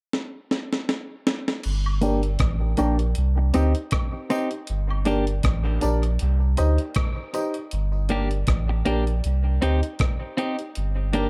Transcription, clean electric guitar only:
0, 0, Header, 1, 3, 480
1, 0, Start_track
1, 0, Key_signature, -2, "minor"
1, 0, Tempo, 759494
1, 1038, Time_signature, 4, 2, 24, 8
1, 7141, End_track
2, 0, Start_track
2, 0, Title_t, "Clean electric guitar"
2, 0, Program_c, 0, 27
2, 1273, Note_on_c, 0, 58, 85
2, 1278, Note_on_c, 0, 62, 82
2, 1282, Note_on_c, 0, 67, 108
2, 1388, Note_off_c, 0, 58, 0
2, 1391, Note_off_c, 0, 62, 0
2, 1393, Note_off_c, 0, 67, 0
2, 1755, Note_on_c, 0, 58, 78
2, 1760, Note_on_c, 0, 62, 80
2, 1763, Note_on_c, 0, 67, 94
2, 1869, Note_off_c, 0, 58, 0
2, 1872, Note_off_c, 0, 62, 0
2, 1873, Note_off_c, 0, 67, 0
2, 2238, Note_on_c, 0, 60, 84
2, 2241, Note_on_c, 0, 63, 89
2, 2244, Note_on_c, 0, 67, 91
2, 2351, Note_off_c, 0, 60, 0
2, 2352, Note_off_c, 0, 63, 0
2, 2354, Note_off_c, 0, 67, 0
2, 2718, Note_on_c, 0, 60, 96
2, 2724, Note_on_c, 0, 63, 97
2, 2727, Note_on_c, 0, 67, 96
2, 2831, Note_off_c, 0, 60, 0
2, 2834, Note_off_c, 0, 63, 0
2, 2835, Note_off_c, 0, 67, 0
2, 3198, Note_on_c, 0, 58, 76
2, 3201, Note_on_c, 0, 62, 83
2, 3205, Note_on_c, 0, 67, 92
2, 3311, Note_off_c, 0, 58, 0
2, 3312, Note_off_c, 0, 62, 0
2, 3314, Note_off_c, 0, 67, 0
2, 5120, Note_on_c, 0, 58, 80
2, 5125, Note_on_c, 0, 62, 82
2, 5128, Note_on_c, 0, 67, 87
2, 5231, Note_off_c, 0, 58, 0
2, 5234, Note_off_c, 0, 62, 0
2, 5236, Note_off_c, 0, 67, 0
2, 5596, Note_on_c, 0, 58, 76
2, 5601, Note_on_c, 0, 62, 86
2, 5605, Note_on_c, 0, 67, 92
2, 5709, Note_off_c, 0, 58, 0
2, 5712, Note_off_c, 0, 62, 0
2, 5714, Note_off_c, 0, 67, 0
2, 6078, Note_on_c, 0, 60, 90
2, 6082, Note_on_c, 0, 63, 90
2, 6086, Note_on_c, 0, 67, 105
2, 6191, Note_off_c, 0, 60, 0
2, 6192, Note_off_c, 0, 63, 0
2, 6194, Note_off_c, 0, 67, 0
2, 6556, Note_on_c, 0, 60, 96
2, 6561, Note_on_c, 0, 63, 97
2, 6564, Note_on_c, 0, 67, 105
2, 6669, Note_off_c, 0, 60, 0
2, 6672, Note_off_c, 0, 63, 0
2, 6673, Note_off_c, 0, 67, 0
2, 7037, Note_on_c, 0, 58, 77
2, 7040, Note_on_c, 0, 62, 81
2, 7045, Note_on_c, 0, 67, 82
2, 7141, Note_off_c, 0, 58, 0
2, 7141, Note_off_c, 0, 62, 0
2, 7141, Note_off_c, 0, 67, 0
2, 7141, End_track
3, 0, Start_track
3, 0, Title_t, "Muted clean electric guitar strokes"
3, 2134, Note_on_c, 9, 29, 42
3, 2197, Note_off_c, 9, 29, 0
3, 2853, Note_on_c, 9, 29, 43
3, 2916, Note_off_c, 9, 29, 0
3, 5495, Note_on_c, 9, 29, 50
3, 5558, Note_off_c, 9, 29, 0
3, 7141, End_track
0, 0, End_of_file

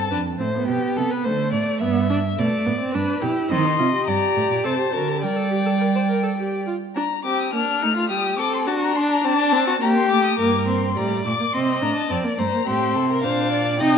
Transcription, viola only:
0, 0, Header, 1, 2, 480
1, 0, Start_track
1, 0, Key_signature, -1, "major"
1, 0, Tempo, 570342
1, 91, Time_signature, 3, 2, 24, 8
1, 2954, Key_signature, -2, "minor"
1, 11765, End_track
2, 0, Start_track
2, 0, Title_t, "Viola"
2, 0, Program_c, 0, 41
2, 97, Note_on_c, 0, 62, 65
2, 164, Note_off_c, 0, 62, 0
2, 339, Note_on_c, 0, 60, 57
2, 385, Note_off_c, 0, 60, 0
2, 455, Note_on_c, 0, 59, 73
2, 1050, Note_on_c, 0, 57, 74
2, 1063, Note_off_c, 0, 59, 0
2, 1527, Note_on_c, 0, 59, 89
2, 1539, Note_off_c, 0, 57, 0
2, 1761, Note_off_c, 0, 59, 0
2, 1766, Note_on_c, 0, 62, 72
2, 1833, Note_off_c, 0, 62, 0
2, 2002, Note_on_c, 0, 57, 84
2, 2241, Note_on_c, 0, 59, 76
2, 2253, Note_off_c, 0, 57, 0
2, 2356, Note_off_c, 0, 59, 0
2, 2361, Note_on_c, 0, 60, 79
2, 2479, Note_on_c, 0, 62, 76
2, 2492, Note_off_c, 0, 60, 0
2, 2712, Note_off_c, 0, 62, 0
2, 2717, Note_on_c, 0, 64, 75
2, 2957, Note_on_c, 0, 60, 76
2, 2970, Note_off_c, 0, 64, 0
2, 3074, Note_on_c, 0, 63, 78
2, 3087, Note_off_c, 0, 60, 0
2, 3191, Note_on_c, 0, 65, 68
2, 3203, Note_off_c, 0, 63, 0
2, 3303, Note_off_c, 0, 65, 0
2, 3308, Note_on_c, 0, 67, 77
2, 3909, Note_on_c, 0, 69, 72
2, 3922, Note_off_c, 0, 67, 0
2, 4022, Note_off_c, 0, 69, 0
2, 4027, Note_on_c, 0, 67, 62
2, 4144, Note_off_c, 0, 67, 0
2, 4149, Note_on_c, 0, 66, 58
2, 4275, Note_on_c, 0, 67, 60
2, 4288, Note_off_c, 0, 66, 0
2, 4393, Note_on_c, 0, 70, 69
2, 4405, Note_off_c, 0, 67, 0
2, 4512, Note_on_c, 0, 69, 68
2, 4524, Note_off_c, 0, 70, 0
2, 4633, Note_off_c, 0, 69, 0
2, 4638, Note_on_c, 0, 67, 60
2, 4688, Note_off_c, 0, 67, 0
2, 4759, Note_on_c, 0, 69, 68
2, 4809, Note_off_c, 0, 69, 0
2, 4885, Note_on_c, 0, 70, 70
2, 4934, Note_off_c, 0, 70, 0
2, 5008, Note_on_c, 0, 72, 66
2, 5056, Note_off_c, 0, 72, 0
2, 5128, Note_on_c, 0, 70, 67
2, 5240, Note_off_c, 0, 70, 0
2, 5245, Note_on_c, 0, 69, 60
2, 5295, Note_off_c, 0, 69, 0
2, 5369, Note_on_c, 0, 67, 60
2, 5608, Note_off_c, 0, 67, 0
2, 5612, Note_on_c, 0, 65, 61
2, 5679, Note_off_c, 0, 65, 0
2, 5857, Note_on_c, 0, 62, 76
2, 5924, Note_off_c, 0, 62, 0
2, 6097, Note_on_c, 0, 60, 60
2, 6335, Note_off_c, 0, 60, 0
2, 6340, Note_on_c, 0, 58, 64
2, 6407, Note_off_c, 0, 58, 0
2, 6579, Note_on_c, 0, 57, 67
2, 6818, Note_on_c, 0, 55, 64
2, 6831, Note_off_c, 0, 57, 0
2, 7056, Note_off_c, 0, 55, 0
2, 7060, Note_on_c, 0, 60, 66
2, 7293, Note_on_c, 0, 62, 75
2, 7306, Note_off_c, 0, 60, 0
2, 7768, Note_off_c, 0, 62, 0
2, 7773, Note_on_c, 0, 62, 86
2, 8016, Note_on_c, 0, 60, 89
2, 8029, Note_off_c, 0, 62, 0
2, 8255, Note_off_c, 0, 60, 0
2, 8260, Note_on_c, 0, 58, 76
2, 8497, Note_off_c, 0, 58, 0
2, 8504, Note_on_c, 0, 57, 70
2, 8739, Note_off_c, 0, 57, 0
2, 8745, Note_on_c, 0, 58, 75
2, 8968, Note_off_c, 0, 58, 0
2, 8986, Note_on_c, 0, 60, 64
2, 9220, Note_off_c, 0, 60, 0
2, 9224, Note_on_c, 0, 55, 70
2, 9460, Note_off_c, 0, 55, 0
2, 9467, Note_on_c, 0, 57, 62
2, 9515, Note_off_c, 0, 57, 0
2, 9588, Note_on_c, 0, 58, 64
2, 9635, Note_off_c, 0, 58, 0
2, 9708, Note_on_c, 0, 60, 74
2, 9949, Note_on_c, 0, 62, 70
2, 9962, Note_off_c, 0, 60, 0
2, 10180, Note_off_c, 0, 62, 0
2, 10185, Note_on_c, 0, 60, 66
2, 10301, Note_on_c, 0, 58, 60
2, 10314, Note_off_c, 0, 60, 0
2, 10414, Note_off_c, 0, 58, 0
2, 10419, Note_on_c, 0, 57, 58
2, 10467, Note_off_c, 0, 57, 0
2, 10540, Note_on_c, 0, 58, 72
2, 10655, Note_off_c, 0, 58, 0
2, 10660, Note_on_c, 0, 60, 68
2, 11128, Note_off_c, 0, 60, 0
2, 11141, Note_on_c, 0, 62, 69
2, 11604, Note_off_c, 0, 62, 0
2, 11611, Note_on_c, 0, 63, 94
2, 11765, Note_off_c, 0, 63, 0
2, 11765, End_track
0, 0, End_of_file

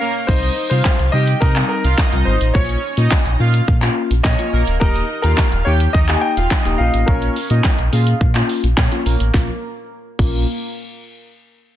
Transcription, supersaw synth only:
0, 0, Header, 1, 2, 480
1, 0, Start_track
1, 0, Tempo, 566038
1, 242, Time_signature, 4, 2, 24, 8
1, 9972, End_track
2, 0, Start_track
2, 0, Title_t, "Supersaw synth"
2, 0, Program_c, 0, 81
2, 2, Note_on_c, 0, 70, 83
2, 9, Note_on_c, 0, 58, 66
2, 87, Note_off_c, 0, 70, 0
2, 91, Note_off_c, 0, 58, 0
2, 243, Note_on_c, 0, 75, 102
2, 250, Note_on_c, 0, 63, 80
2, 412, Note_off_c, 0, 75, 0
2, 417, Note_off_c, 0, 63, 0
2, 603, Note_on_c, 0, 77, 81
2, 610, Note_on_c, 0, 65, 63
2, 772, Note_off_c, 0, 77, 0
2, 776, Note_off_c, 0, 65, 0
2, 962, Note_on_c, 0, 79, 88
2, 969, Note_on_c, 0, 67, 62
2, 1047, Note_off_c, 0, 79, 0
2, 1051, Note_off_c, 0, 67, 0
2, 1203, Note_on_c, 0, 75, 89
2, 1210, Note_on_c, 0, 63, 74
2, 1287, Note_off_c, 0, 75, 0
2, 1292, Note_off_c, 0, 63, 0
2, 1562, Note_on_c, 0, 77, 87
2, 1570, Note_on_c, 0, 65, 67
2, 1647, Note_off_c, 0, 77, 0
2, 1652, Note_off_c, 0, 65, 0
2, 1682, Note_on_c, 0, 75, 85
2, 1689, Note_on_c, 0, 63, 68
2, 2020, Note_off_c, 0, 75, 0
2, 2024, Note_off_c, 0, 63, 0
2, 2163, Note_on_c, 0, 73, 100
2, 2169, Note_on_c, 0, 61, 78
2, 2332, Note_off_c, 0, 73, 0
2, 2336, Note_off_c, 0, 61, 0
2, 2522, Note_on_c, 0, 75, 83
2, 2529, Note_on_c, 0, 63, 61
2, 2691, Note_off_c, 0, 75, 0
2, 2696, Note_off_c, 0, 63, 0
2, 2883, Note_on_c, 0, 77, 82
2, 2890, Note_on_c, 0, 65, 60
2, 2967, Note_off_c, 0, 77, 0
2, 2972, Note_off_c, 0, 65, 0
2, 3602, Note_on_c, 0, 73, 84
2, 3609, Note_on_c, 0, 61, 67
2, 3687, Note_off_c, 0, 73, 0
2, 3691, Note_off_c, 0, 61, 0
2, 3843, Note_on_c, 0, 70, 79
2, 3849, Note_on_c, 0, 58, 62
2, 3927, Note_off_c, 0, 70, 0
2, 3931, Note_off_c, 0, 58, 0
2, 4082, Note_on_c, 0, 75, 104
2, 4089, Note_on_c, 0, 63, 77
2, 4251, Note_off_c, 0, 75, 0
2, 4256, Note_off_c, 0, 63, 0
2, 4442, Note_on_c, 0, 77, 80
2, 4449, Note_on_c, 0, 65, 64
2, 4611, Note_off_c, 0, 77, 0
2, 4616, Note_off_c, 0, 65, 0
2, 4802, Note_on_c, 0, 79, 83
2, 4809, Note_on_c, 0, 67, 67
2, 4887, Note_off_c, 0, 79, 0
2, 4891, Note_off_c, 0, 67, 0
2, 5042, Note_on_c, 0, 75, 90
2, 5049, Note_on_c, 0, 63, 71
2, 5127, Note_off_c, 0, 75, 0
2, 5131, Note_off_c, 0, 63, 0
2, 5401, Note_on_c, 0, 77, 89
2, 5408, Note_on_c, 0, 65, 67
2, 5486, Note_off_c, 0, 77, 0
2, 5491, Note_off_c, 0, 65, 0
2, 5522, Note_on_c, 0, 75, 84
2, 5528, Note_on_c, 0, 63, 64
2, 5860, Note_off_c, 0, 75, 0
2, 5864, Note_off_c, 0, 63, 0
2, 6001, Note_on_c, 0, 73, 106
2, 6008, Note_on_c, 0, 61, 79
2, 6171, Note_off_c, 0, 73, 0
2, 6175, Note_off_c, 0, 61, 0
2, 6361, Note_on_c, 0, 75, 79
2, 6368, Note_on_c, 0, 63, 60
2, 6530, Note_off_c, 0, 75, 0
2, 6535, Note_off_c, 0, 63, 0
2, 6722, Note_on_c, 0, 77, 83
2, 6729, Note_on_c, 0, 65, 65
2, 6807, Note_off_c, 0, 77, 0
2, 6811, Note_off_c, 0, 65, 0
2, 7442, Note_on_c, 0, 73, 86
2, 7448, Note_on_c, 0, 61, 64
2, 7526, Note_off_c, 0, 73, 0
2, 7531, Note_off_c, 0, 61, 0
2, 7682, Note_on_c, 0, 70, 82
2, 7689, Note_on_c, 0, 58, 65
2, 7767, Note_off_c, 0, 70, 0
2, 7771, Note_off_c, 0, 58, 0
2, 7922, Note_on_c, 0, 58, 87
2, 8056, Note_off_c, 0, 58, 0
2, 8642, Note_on_c, 0, 58, 90
2, 8865, Note_off_c, 0, 58, 0
2, 9972, End_track
0, 0, End_of_file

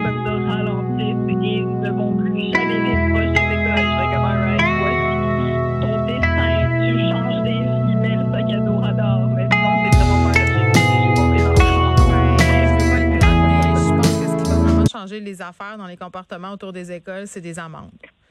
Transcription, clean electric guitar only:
0, 0, Header, 1, 2, 480
1, 0, Start_track
1, 0, Key_signature, 4, "major"
1, 0, Tempo, 821918
1, 36, Time_signature, 4, 2, 24, 8
1, 8692, End_track
2, 0, Start_track
2, 0, Title_t, "Clean electric guitar"
2, 0, Program_c, 0, 27
2, 0, Note_on_c, 0, 68, 55
2, 499, Note_off_c, 0, 68, 0
2, 1489, Note_on_c, 0, 64, 67
2, 1965, Note_on_c, 0, 68, 79
2, 1977, Note_off_c, 0, 64, 0
2, 2195, Note_off_c, 0, 68, 0
2, 2202, Note_on_c, 0, 68, 67
2, 2679, Note_off_c, 0, 68, 0
2, 2681, Note_on_c, 0, 66, 63
2, 3640, Note_on_c, 0, 64, 51
2, 3668, Note_off_c, 0, 66, 0
2, 4335, Note_off_c, 0, 64, 0
2, 5561, Note_on_c, 0, 68, 70
2, 6047, Note_off_c, 0, 68, 0
2, 6050, Note_on_c, 0, 69, 84
2, 6284, Note_off_c, 0, 69, 0
2, 6287, Note_on_c, 0, 68, 92
2, 6773, Note_off_c, 0, 68, 0
2, 6776, Note_on_c, 0, 66, 82
2, 7246, Note_on_c, 0, 64, 90
2, 7260, Note_off_c, 0, 66, 0
2, 7727, Note_on_c, 0, 68, 84
2, 7735, Note_off_c, 0, 64, 0
2, 8178, Note_off_c, 0, 68, 0
2, 8692, End_track
0, 0, End_of_file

